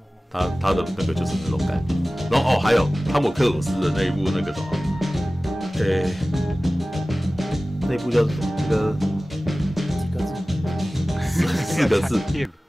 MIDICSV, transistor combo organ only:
0, 0, Header, 1, 2, 480
1, 0, Start_track
1, 0, Tempo, 593472
1, 328, Time_signature, 4, 2, 24, 8
1, 10071, End_track
2, 0, Start_track
2, 0, Title_t, "Transistor combo organ"
2, 0, Program_c, 0, 18
2, 325, Note_on_c, 0, 56, 80
2, 330, Note_on_c, 0, 63, 75
2, 334, Note_on_c, 0, 67, 95
2, 429, Note_off_c, 0, 56, 0
2, 431, Note_off_c, 0, 63, 0
2, 433, Note_off_c, 0, 67, 0
2, 559, Note_on_c, 0, 56, 79
2, 563, Note_on_c, 0, 63, 72
2, 572, Note_on_c, 0, 65, 90
2, 713, Note_off_c, 0, 56, 0
2, 715, Note_off_c, 0, 63, 0
2, 720, Note_off_c, 0, 65, 0
2, 932, Note_on_c, 0, 56, 78
2, 933, Note_on_c, 0, 63, 72
2, 939, Note_on_c, 0, 67, 82
2, 1067, Note_off_c, 0, 56, 0
2, 1067, Note_off_c, 0, 63, 0
2, 1070, Note_off_c, 0, 67, 0
2, 1294, Note_on_c, 0, 56, 75
2, 1294, Note_on_c, 0, 63, 68
2, 1301, Note_on_c, 0, 67, 83
2, 1441, Note_off_c, 0, 56, 0
2, 1441, Note_off_c, 0, 63, 0
2, 1445, Note_off_c, 0, 67, 0
2, 1658, Note_on_c, 0, 56, 89
2, 1661, Note_on_c, 0, 63, 78
2, 1664, Note_on_c, 0, 65, 93
2, 1841, Note_off_c, 0, 56, 0
2, 1843, Note_off_c, 0, 63, 0
2, 1844, Note_off_c, 0, 65, 0
2, 2139, Note_on_c, 0, 56, 79
2, 2144, Note_on_c, 0, 63, 72
2, 2146, Note_on_c, 0, 67, 89
2, 2249, Note_off_c, 0, 56, 0
2, 2252, Note_off_c, 0, 63, 0
2, 2253, Note_off_c, 0, 67, 0
2, 2488, Note_on_c, 0, 58, 76
2, 2494, Note_on_c, 0, 62, 72
2, 2496, Note_on_c, 0, 65, 82
2, 2681, Note_off_c, 0, 58, 0
2, 2684, Note_off_c, 0, 62, 0
2, 2685, Note_off_c, 0, 65, 0
2, 2961, Note_on_c, 0, 58, 85
2, 2963, Note_on_c, 0, 62, 76
2, 2966, Note_on_c, 0, 65, 83
2, 3349, Note_off_c, 0, 58, 0
2, 3350, Note_off_c, 0, 62, 0
2, 3352, Note_off_c, 0, 65, 0
2, 3446, Note_on_c, 0, 74, 67
2, 3570, Note_off_c, 0, 74, 0
2, 3576, Note_on_c, 0, 77, 68
2, 3680, Note_off_c, 0, 77, 0
2, 3683, Note_on_c, 0, 82, 70
2, 4135, Note_off_c, 0, 82, 0
2, 4163, Note_on_c, 0, 56, 84
2, 4168, Note_on_c, 0, 63, 79
2, 4175, Note_on_c, 0, 67, 88
2, 4269, Note_off_c, 0, 56, 0
2, 4272, Note_off_c, 0, 63, 0
2, 4275, Note_off_c, 0, 67, 0
2, 4405, Note_on_c, 0, 56, 84
2, 4406, Note_on_c, 0, 63, 79
2, 4410, Note_on_c, 0, 67, 95
2, 4557, Note_off_c, 0, 56, 0
2, 4558, Note_off_c, 0, 63, 0
2, 4560, Note_off_c, 0, 67, 0
2, 4767, Note_on_c, 0, 56, 78
2, 4768, Note_on_c, 0, 63, 76
2, 4775, Note_on_c, 0, 67, 81
2, 4905, Note_off_c, 0, 56, 0
2, 4906, Note_off_c, 0, 63, 0
2, 4909, Note_off_c, 0, 67, 0
2, 5115, Note_on_c, 0, 56, 74
2, 5117, Note_on_c, 0, 63, 69
2, 5123, Note_on_c, 0, 68, 87
2, 5272, Note_off_c, 0, 56, 0
2, 5273, Note_off_c, 0, 63, 0
2, 5276, Note_off_c, 0, 68, 0
2, 5494, Note_on_c, 0, 56, 88
2, 5503, Note_on_c, 0, 63, 79
2, 5503, Note_on_c, 0, 67, 88
2, 5680, Note_off_c, 0, 56, 0
2, 5684, Note_off_c, 0, 63, 0
2, 5684, Note_off_c, 0, 67, 0
2, 5982, Note_on_c, 0, 56, 74
2, 5986, Note_on_c, 0, 67, 87
2, 5989, Note_on_c, 0, 63, 74
2, 6090, Note_off_c, 0, 56, 0
2, 6092, Note_off_c, 0, 67, 0
2, 6094, Note_off_c, 0, 63, 0
2, 6324, Note_on_c, 0, 58, 75
2, 6333, Note_on_c, 0, 62, 69
2, 6335, Note_on_c, 0, 65, 87
2, 6519, Note_off_c, 0, 58, 0
2, 6523, Note_off_c, 0, 62, 0
2, 6524, Note_off_c, 0, 65, 0
2, 6792, Note_on_c, 0, 58, 75
2, 6801, Note_on_c, 0, 62, 72
2, 6801, Note_on_c, 0, 67, 84
2, 7184, Note_off_c, 0, 58, 0
2, 7188, Note_off_c, 0, 62, 0
2, 7188, Note_off_c, 0, 67, 0
2, 7996, Note_on_c, 0, 56, 82
2, 7999, Note_on_c, 0, 63, 74
2, 8003, Note_on_c, 0, 67, 89
2, 8104, Note_off_c, 0, 56, 0
2, 8106, Note_off_c, 0, 63, 0
2, 8108, Note_off_c, 0, 67, 0
2, 8236, Note_on_c, 0, 56, 78
2, 8241, Note_on_c, 0, 63, 73
2, 8244, Note_on_c, 0, 67, 87
2, 8391, Note_off_c, 0, 56, 0
2, 8394, Note_off_c, 0, 63, 0
2, 8396, Note_off_c, 0, 67, 0
2, 8603, Note_on_c, 0, 56, 76
2, 8610, Note_on_c, 0, 63, 71
2, 8612, Note_on_c, 0, 67, 87
2, 8742, Note_off_c, 0, 56, 0
2, 8746, Note_off_c, 0, 63, 0
2, 8747, Note_off_c, 0, 67, 0
2, 8959, Note_on_c, 0, 56, 84
2, 8966, Note_on_c, 0, 63, 71
2, 8969, Note_on_c, 0, 67, 86
2, 9113, Note_off_c, 0, 56, 0
2, 9116, Note_off_c, 0, 63, 0
2, 9118, Note_off_c, 0, 67, 0
2, 9328, Note_on_c, 0, 63, 75
2, 9329, Note_on_c, 0, 56, 86
2, 9335, Note_on_c, 0, 67, 96
2, 9516, Note_off_c, 0, 56, 0
2, 9516, Note_off_c, 0, 63, 0
2, 9519, Note_off_c, 0, 67, 0
2, 9814, Note_on_c, 0, 56, 74
2, 9816, Note_on_c, 0, 63, 73
2, 9824, Note_on_c, 0, 67, 82
2, 9926, Note_off_c, 0, 56, 0
2, 9927, Note_off_c, 0, 63, 0
2, 9931, Note_off_c, 0, 67, 0
2, 10071, End_track
0, 0, End_of_file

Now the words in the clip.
他他的那个就是那种感觉。然后哦，还有汤姆克鲁斯的那一部那个什么？诶、欸，那部叫做什么？那个几个字？四四个字。